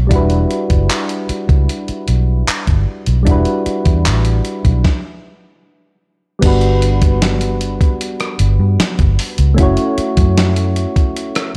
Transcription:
Already playing: B1
0.07 E1 G3 D4, kick, closed hi-hat
0.11 E4 F#4
0.15 B4
0.30 closed hi-hat
0.51 closed hi-hat
0.70 F#1, kick, closed hi-hat
0.90 clap, closed hi-hat
1.09 closed hi-hat
1.29 muted fingered electric bass stroke, closed hi-hat
1.49 C#2, kick, closed hi-hat
1.69 closed hi-hat
1.88 muted fingered electric bass stroke, closed hi-hat
2.07 B1, closed hi-hat
2.48 clap, closed hi-hat
2.67 G1, kick, closed hi-hat
3.06 B1, closed hi-hat
3.23 E1 G3 D4, kick, closed hi-hat
3.27 E4 F#4
3.31 B4
3.45 closed hi-hat
3.66 muted fingered electric bass stroke, closed hi-hat
3.85 E2, kick, closed hi-hat
4.06 A1, clap, closed hi-hat
4.25 closed hi-hat
4.45 closed hi-hat
4.65 B1, kick, closed hi-hat
4.84 kick, snare
6.39 G1 G3 B3, kick, closed hi-hat, crash
6.43 D4 F#4
6.47 B4
6.61 closed hi-hat
6.82 closed hi-hat
7.02 kick, closed hi-hat
7.22 snare, closed hi-hat
7.41 closed hi-hat
7.61 closed hi-hat
7.81 kick, closed hi-hat
8.01 closed hi-hat
8.20 cross-stick, closed hi-hat
8.39 G1, closed hi-hat
8.59 G2
8.79 muted fingered electric bass stroke, snare, closed hi-hat
8.99 G1, kick, closed hi-hat
9.19 open hi-hat
9.38 C#2, closed hi-hat
9.54 A3 C#4, kick, closed hi-hat
9.59 E4 F#4
9.63 C#5
9.77 closed hi-hat
9.98 muted fingered electric bass stroke, closed hi-hat
10.17 F#2, kick, closed hi-hat
10.37 snare, closed hi-hat
10.56 closed hi-hat
10.76 closed hi-hat
10.96 kick, closed hi-hat
11.17 closed hi-hat
11.35 cross-stick, closed hi-hat

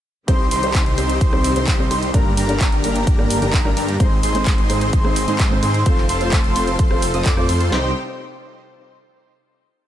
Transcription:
0.27 C2 C3 D#3 G3 C4 D#4 G4 C5 C6, kick, closed hi-hat
0.51 C2 D#4 G4 C5 C6, open hi-hat
0.62 C3 G3 C4 D#4 C5, closed hi-hat
0.74 kick, clap, closed hi-hat
0.86 C2 D#4 G4 C5 C6, closed hi-hat
0.97 C3 G3 C4 D#4 C5, cross-stick, open hi-hat
1.10 closed hi-hat
1.21 C2 D#4 G4 C5 C6, kick, closed hi-hat
1.32 C3 G3 C4 D#4 C5, cross-stick
1.44 open hi-hat
1.55 C2 C3 G3 C4 D#4 G4 C5 C6, closed hi-hat
1.67 kick, clap, closed hi-hat
1.79 C3 G3 C4 D#4 C5
1.91 C2 D#4 G4 C5 C6, cross-stick, open hi-hat
2.03 closed hi-hat
2.13 G1 G2 D3 G3 A#3 D4 G4 A#4 A#5, kick, closed hi-hat
2.37 G1 D4 G4 A#4 A#5, open hi-hat
2.48 G2 G3 A#3 D4 A#4, closed hi-hat
2.60 kick, clap, closed hi-hat
2.72 G1 D4 G4 A#4 A#5, closed hi-hat
2.83 G2 G3 A#3 D4 A#4, open hi-hat
2.96 closed hi-hat
3.07 G1 D4 G4 A#4 A#5, kick, closed hi-hat
3.18 G2 G3 A#3 D4 A#4, cross-stick
3.30 open hi-hat
3.41 G1 G2 G3 A#3 D4 G4 A#4 A#5, closed hi-hat
3.53 kick, clap, closed hi-hat
3.65 G2 G3 A#3 D4 A#4, cross-stick
3.77 G2 D4 G4 A#4 A#5, open hi-hat
3.89 closed hi-hat
3.99 G#1 G#2 D#3 G#3 C4 D#4 G#4 C5 C6, kick, closed hi-hat
4.23 G#1 D#4 G#4 C5 C6, open hi-hat
4.34 G#2 G#3 C4 D#4 C5, closed hi-hat
4.46 kick, clap, closed hi-hat
4.58 G#1 D#4 G#4 C5 C6, closed hi-hat
4.69 G#2 G#3 C4 D#4 C5, cross-stick, open hi-hat
4.81 closed hi-hat
4.93 G#1 D#4 G#4 C5 C6, kick, closed hi-hat
5.04 G#2 G#3 C4 D#4 C5, cross-stick
5.16 open hi-hat
5.27 G#2 G#3 C4 D#4 G#4 C5 C6, closed hi-hat
5.39 kick, clap, closed hi-hat
5.51 G#2 G#3 C4 D#4 C5
5.63 G#2 D#4 G#4 C5 C6, cross-stick, open hi-hat
5.74 closed hi-hat
5.85 F1 F3 A3 C4 F4 A4 C5 C6, kick, closed hi-hat
5.97 clap
6.09 F1 F4 A4 C5 C6, open hi-hat
6.20 A3 C4 F4 C5, closed hi-hat
6.32 kick, clap, closed hi-hat
6.44 F1 F4 A4 C5 C6, closed hi-hat
6.55 A3 C4 F4 C5, open hi-hat
6.67 closed hi-hat
6.79 F1 A4 C6, kick, closed hi-hat
6.90 A3 C4 F4 C5, cross-stick
7.02 open hi-hat
7.13 F1 A3 C4 F4 A4 C5 D#5 D#6, closed hi-hat
7.25 F2 A4 D5 D6, kick, clap, closed hi-hat
7.37 A3 C4 F4 C5, cross-stick
7.49 F2 F4 A4 C5 C6, open hi-hat
7.61 closed hi-hat
7.70 C2 C3 G3 C4 D#4 G4 C5 G5 C6, snare, clap

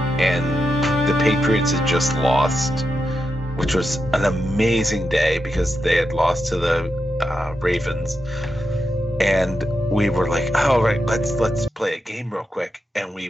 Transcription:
Already playing: A1 C3 G3 C4 E4 A4 C5
0.33 D4
1.74 C4
3.62 A2, taiko
5.32 F4
5.54 taiko
6.77 D5

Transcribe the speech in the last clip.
and the Patriots had just lost, which was an amazing day because they had lost to the uh, Ravens. And we were like, "Oh, right, let's let's play a game real quick." And we